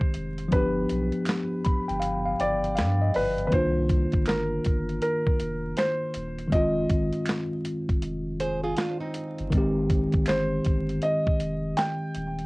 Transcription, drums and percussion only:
0.01 kick
0.14 closed hi-hat
0.38 closed hi-hat
0.52 kick, closed hi-hat
0.89 closed hi-hat
1.12 closed hi-hat
1.25 finger snap, snare, closed hi-hat
1.65 kick, closed hi-hat
1.89 closed hi-hat
2.02 closed hi-hat
2.40 closed hi-hat
2.64 closed hi-hat
2.77 finger snap, snare, closed hi-hat
3.14 open hi-hat
3.38 closed hi-hat
3.52 kick, closed hi-hat
3.89 kick, closed hi-hat
4.12 kick, closed hi-hat
4.26 finger snap, snare, closed hi-hat
4.64 kick, closed hi-hat
4.89 closed hi-hat
5.02 closed hi-hat
5.27 kick
5.40 closed hi-hat
5.77 finger snap, snare, closed hi-hat
6.14 closed hi-hat
6.38 closed hi-hat
6.52 kick, closed hi-hat
6.90 kick, closed hi-hat
7.13 closed hi-hat
7.26 finger snap, snare, closed hi-hat
7.65 closed hi-hat
7.89 kick, closed hi-hat
8.02 closed hi-hat
8.40 closed hi-hat
8.77 finger snap, snare, closed hi-hat
9.14 closed hi-hat
9.38 closed hi-hat
9.52 kick, closed hi-hat
9.90 kick, closed hi-hat
10.12 kick, closed hi-hat
10.26 finger snap, snare, closed hi-hat
10.65 kick, closed hi-hat
10.89 closed hi-hat
11.02 closed hi-hat
11.27 kick
11.40 closed hi-hat
11.77 finger snap, snare, closed hi-hat
12.14 closed hi-hat
12.39 closed hi-hat

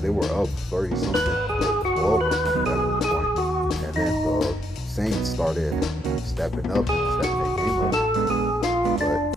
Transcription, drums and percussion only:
0.22 snare, closed hi-hat
0.44 open hi-hat
0.57 open hi-hat
0.91 high tom
1.02 snare
1.15 snare
1.26 kick, crash
1.61 snare, closed hi-hat
1.96 open hi-hat
2.31 snare, closed hi-hat
2.65 open hi-hat
3.01 snare, closed hi-hat
3.36 open hi-hat
3.70 snare, closed hi-hat
3.93 open hi-hat
4.06 open hi-hat
4.41 snare, closed hi-hat
4.62 open hi-hat
4.76 open hi-hat
5.11 snare, closed hi-hat
5.34 open hi-hat
5.46 open hi-hat
5.82 snare, closed hi-hat
6.04 open hi-hat
6.18 open hi-hat
6.53 high tom
6.64 high tom
6.75 high tom
6.87 kick, crash
7.22 snare, closed hi-hat
7.45 open hi-hat
7.57 open hi-hat
7.92 snare, closed hi-hat
8.14 open hi-hat
8.27 open hi-hat
8.62 snare, closed hi-hat
8.85 open hi-hat
8.98 open hi-hat

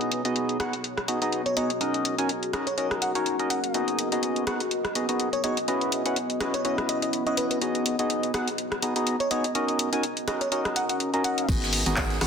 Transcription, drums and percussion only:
0.01 closed hi-hat
0.12 closed hi-hat
0.25 closed hi-hat
0.36 closed hi-hat
0.49 closed hi-hat
0.60 cross-stick, closed hi-hat
0.73 closed hi-hat
0.84 closed hi-hat
0.98 cross-stick, closed hi-hat
1.08 closed hi-hat
1.22 closed hi-hat
1.32 closed hi-hat
1.46 closed hi-hat
1.57 closed hi-hat
1.70 closed hi-hat
1.81 closed hi-hat
1.94 closed hi-hat
2.05 closed hi-hat
2.19 closed hi-hat
2.29 closed hi-hat
2.43 closed hi-hat
2.53 cross-stick, closed hi-hat
2.67 closed hi-hat
2.78 closed hi-hat
2.91 cross-stick, closed hi-hat
3.02 closed hi-hat
3.15 closed hi-hat
3.26 closed hi-hat
3.39 closed hi-hat
3.50 closed hi-hat
3.64 closed hi-hat
3.74 closed hi-hat
3.88 closed hi-hat
3.99 closed hi-hat
4.12 closed hi-hat
4.23 closed hi-hat
4.36 closed hi-hat
4.47 cross-stick, closed hi-hat
4.60 closed hi-hat
4.71 closed hi-hat
4.85 cross-stick, closed hi-hat
4.95 closed hi-hat
5.09 closed hi-hat
5.20 closed hi-hat
5.33 closed hi-hat
5.44 closed hi-hat
5.57 closed hi-hat
5.68 closed hi-hat
5.81 closed hi-hat
5.92 closed hi-hat
6.06 closed hi-hat
6.16 closed hi-hat
6.30 closed hi-hat
6.41 cross-stick, closed hi-hat
6.54 closed hi-hat
6.65 closed hi-hat
6.78 cross-stick, closed hi-hat
6.89 closed hi-hat
7.02 closed hi-hat
7.13 closed hi-hat
7.27 closed hi-hat
7.37 closed hi-hat
7.51 closed hi-hat
7.62 closed hi-hat
7.75 closed hi-hat
7.86 closed hi-hat
7.99 closed hi-hat
8.10 closed hi-hat
8.23 closed hi-hat
8.34 cross-stick, closed hi-hat
8.48 closed hi-hat
8.58 closed hi-hat
8.72 cross-stick, closed hi-hat
8.82 closed hi-hat
8.96 closed hi-hat
9.07 closed hi-hat
9.20 closed hi-hat
9.31 closed hi-hat
9.44 closed hi-hat
9.55 closed hi-hat
9.68 closed hi-hat
9.79 closed hi-hat
9.93 closed hi-hat
10.03 closed hi-hat
10.17 closed hi-hat
10.28 cross-stick, closed hi-hat
10.41 closed hi-hat
10.52 closed hi-hat
10.65 cross-stick, closed hi-hat
10.76 closed hi-hat
10.89 closed hi-hat
11.00 closed hi-hat
11.14 closed hi-hat
11.24 closed hi-hat
11.38 closed hi-hat
11.49 kick, closed hi-hat, crash, tambourine
11.62 snare, closed hi-hat
11.73 open hi-hat, ride, tambourine
11.86 closed hi-hat
11.96 kick, snare, clap, closed hi-hat, tambourine
12.10 snare, closed hi-hat
12.21 cross-stick, open hi-hat, ride, tambourine

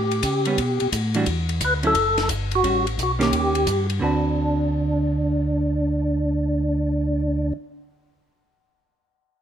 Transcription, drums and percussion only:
0.11 ride
0.23 kick, hi-hat pedal, ride
0.45 ride
0.58 kick, ride
0.80 ride
0.92 kick, hi-hat pedal, ride
1.14 ride
1.26 kick, ride
1.49 ride
1.61 kick, hi-hat pedal, ride
1.83 ride
1.95 kick, ride
2.18 snare, ride
2.29 kick, hi-hat pedal, ride
2.51 ride
2.64 kick, ride
2.87 ride
2.98 kick, hi-hat pedal, ride
3.21 snare, ride
3.32 kick, ride
3.55 ride
3.67 kick, hi-hat pedal, ride
3.90 ride

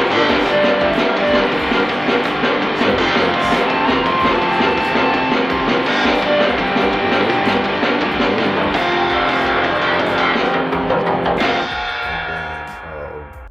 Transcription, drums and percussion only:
0.02 kick
0.10 kick, crash
0.29 snare
0.37 kick
0.46 kick, ride
0.64 snare
0.81 kick, ride
0.97 snare
1.16 kick, ride
1.33 snare
1.44 kick
1.52 kick, ride
1.71 snare
1.80 kick
1.89 kick, ride
2.08 snare
2.25 kick, ride
2.43 snare
2.62 kick, ride
2.80 snare
2.89 kick
2.98 kick, crash
3.15 snare
3.25 kick
3.34 kick, ride
3.52 snare
3.70 kick, ride
3.88 snare
4.06 kick, ride
4.24 snare
4.33 kick
4.42 kick, ride
4.60 snare
4.69 kick
4.77 kick, ride
4.95 snare
5.14 kick, ride
5.31 snare
5.50 kick, ride
5.67 snare
5.77 kick
5.86 kick, crash
6.05 snare
6.14 kick
6.22 kick, ride
6.40 snare
6.58 kick, ride
6.75 snare
6.93 kick, ride
7.11 snare
7.21 kick
7.29 kick, ride
7.47 snare
7.57 kick
7.64 kick, ride
7.82 snare
8.01 kick, ride
8.19 snare
8.38 kick, snare
8.56 floor tom
8.74 kick, crash
8.92 kick, crash
9.10 crash
9.28 kick, crash
9.46 crash
9.64 kick, crash
9.81 crash
9.99 kick, crash
10.18 crash
10.35 snare
10.53 high tom
10.72 high tom
10.90 mid tom
11.06 mid tom
11.25 floor tom
11.40 kick, snare, crash

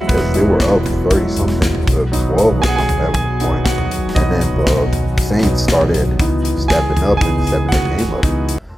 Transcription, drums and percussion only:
0.09 kick, closed hi-hat
0.34 closed hi-hat
0.60 kick, snare, closed hi-hat
0.86 closed hi-hat, floor tom
1.11 kick, closed hi-hat
1.36 closed hi-hat
1.62 kick, snare, closed hi-hat
1.75 floor tom
1.88 kick, closed hi-hat
2.13 closed hi-hat
2.38 closed hi-hat
2.63 kick, snare, closed hi-hat
2.89 closed hi-hat, floor tom
3.14 kick, closed hi-hat
3.40 closed hi-hat
3.66 kick, snare, closed hi-hat
3.78 floor tom
3.91 closed hi-hat
4.16 kick, closed hi-hat
4.41 closed hi-hat
4.67 kick, snare, closed hi-hat
4.93 closed hi-hat, floor tom
5.18 kick, closed hi-hat
5.43 closed hi-hat, floor tom
5.68 kick, snare, closed hi-hat
5.81 floor tom
5.94 closed hi-hat
6.20 kick, closed hi-hat
6.45 closed hi-hat
6.70 kick, snare, closed hi-hat
6.97 closed hi-hat, floor tom
7.21 kick, closed hi-hat
7.47 closed hi-hat
7.72 kick, snare, closed hi-hat
7.85 floor tom
7.99 closed hi-hat
8.23 kick, closed hi-hat
8.49 closed hi-hat

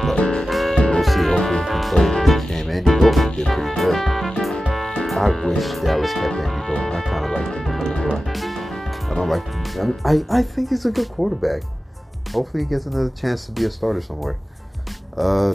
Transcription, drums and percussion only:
0.03 low conga
0.17 bombo rim, cowbell, high conga, short guiro
0.33 short guiro
0.47 cowbell, long guiro
0.77 bombo low, bombo rim, cowbell, high conga, low conga, low timbale, short guiro
0.92 short guiro
1.07 bombo low, cowbell, long guiro
1.37 bombo rim, cowbell, high conga, short guiro
1.52 short guiro
1.67 cowbell, long guiro
1.97 bombo low, bombo rim, cowbell, high conga, low timbale, short guiro
2.11 short guiro
2.27 bombo low, low conga, high timbale, long guiro
2.86 bombo low, low conga, high timbale, long guiro
3.01 bombo low, low conga, high timbale, long guiro
3.16 bombo low, low conga, high timbale, long guiro
3.46 bombo low, bombo rim, cowbell, high conga, long guiro
3.76 bombo rim, cowbell, high conga, short guiro
3.91 bombo rim, high conga, short guiro
4.06 bombo low, bombo rim, cowbell, high conga, long guiro
4.21 high conga
4.36 bombo rim, cowbell, high conga, low timbale, short guiro
4.51 bombo rim, short guiro
4.65 bombo low, bombo rim, cowbell, high conga, long guiro
4.96 bombo rim, cowbell, high conga, short guiro
5.11 bombo rim, high conga, short guiro
5.26 bombo low, bombo rim, cowbell, high conga, long guiro
5.55 bombo rim, cowbell, high conga, low conga, low timbale, short guiro
5.71 bombo rim, short guiro
5.86 bombo low, bombo rim, cowbell, high conga, long guiro
6.15 bombo rim, cowbell, high conga, short guiro
6.31 bombo rim, high conga, short guiro
6.45 bombo low, bombo rim, cowbell, high conga, long guiro
6.75 bombo rim, cowbell, high conga, low timbale, short guiro
6.91 bombo rim, short guiro
7.06 bombo low, bombo rim, cowbell, high conga, long guiro
7.36 bombo rim, cowbell, high conga, short guiro
7.46 high conga
7.50 bombo rim, short guiro
7.56 low conga
7.65 bombo low, bombo rim, cowbell, low conga, long guiro
7.81 high timbale
7.86 low conga
7.95 bombo low, bombo rim, cowbell, low conga, high timbale, short guiro
8.06 low conga
8.11 bombo rim, low timbale, short guiro
8.16 low conga
8.26 bombo low, bombo rim, cowbell, high conga, long guiro
8.56 bombo rim, cowbell, high conga, short guiro
8.71 bombo rim, high conga, short guiro
8.86 bombo low, bombo rim, cowbell, high conga, long guiro
9.16 bombo rim, cowbell, high conga, short guiro
9.31 bombo rim, short guiro
9.46 bombo low, bombo rim, cowbell, high conga, long guiro
9.61 low conga
9.75 bombo rim, cowbell, high conga, short guiro
9.91 bombo rim, high conga, short guiro
10.06 bombo low, bombo rim, cowbell, high conga, long guiro
10.35 bombo low, bombo rim, cowbell, high conga, low conga, short guiro
10.51 bombo rim, short guiro
10.65 bombo low, bombo rim, cowbell, high conga, long guiro
10.95 bombo rim, cowbell, high conga, short guiro
11.10 bombo rim, high conga, short guiro
11.25 bombo low, bombo rim, cowbell, high conga, long guiro
11.55 bombo rim, cowbell, high conga, low timbale, short guiro
11.71 bombo rim, short guiro
11.85 bombo low, bombo rim, cowbell, high conga, long guiro
12.15 bombo rim, cowbell, high conga, short guiro
12.26 high conga
12.30 bombo rim, short guiro
12.36 high conga
12.45 bombo low, bombo rim, cowbell, high conga, long guiro
12.56 low conga
12.66 low conga
12.76 bombo low, bombo rim, cowbell, low conga, short guiro
12.85 low conga
12.90 bombo rim, short guiro
12.96 low conga

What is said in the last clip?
But we'll see. Hopefully, he can play the next game. Andy Dalton did pretty good. I wish Dallas kept Andy Dalton. I kind of like them. I'm not gonna lie. I don't like. Them. I, mean, I I think he's a good quarterback. Hopefully, he gets another chance to be a starter somewhere. Uh,